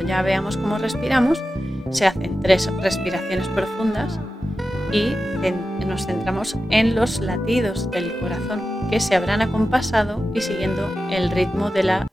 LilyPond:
<<
  \new Staff \with { instrumentName = "Alto saxophone" } { \time 4/4 \key a \minor \tempo 4 = 99 c''8 a'4 d''4 r4. | a'8 e''8 cis''8 a'4. r8 b'8 | cis''8. a'16 g'2 r4 | r4 c''8 b'8 g'4 a'8. r16 |
r4 c''8 b'8 g'4 a'8. r16 | }
  \new Staff \with { instrumentName = "Tine electric piano" } { \time 4/4 \key a \minor <e c' d' c''>8 r16 <e c' d' b'>4. r4 r16 <g cis' e' a'>8~ | <g cis' e' a'>8 r16 <g cis' e' a'>4. r4. <g cis' e' g'>16 | <g cis' e' a'>8 r16 <g cis' e' a'>4. r8. <g d' e' b'>8 r16 <g d' e' b'>16 | <a c' g' b'>8 r16 <a c' g' a'>8 <a c' g' b'>4. r8. <f c' e' gis' a'>8~ |
<f c' e' gis' a'>8 r16 <f c' e' a'>8 <f c' e' a'>4. r4 r16 | }
  \new Staff \with { instrumentName = "Fretless electric bass" } { \clef bass \time 4/4 \key a \minor c,8. c,16 r8 d,8 r8 c,8 c16 r16 a,,16 g,,16 | a,,8. b,,16 r8 b,,8 r8 a,,8 r16 g,,16 f,,16 g,,16 | a,,8. a,,16 r8 cis,8 a,16 b,,16 r16 a,,16 e,,16 g,,16 f,,16 g,,16 | a,,8. b,,16 r8 b,,8 r8 a,,8 r16 g,,16 f,,16 g,,16 |
f,,8. a,,16 r8 g,,8 r8 a,,8 f,16 r16 a,16 c,16 | }
>>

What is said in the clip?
ya veamos cómo respiramos, se hacen tres respiraciones profundas y nos centramos en los latidos del corazón que se habrán acompasado y siguiendo el ritmo de la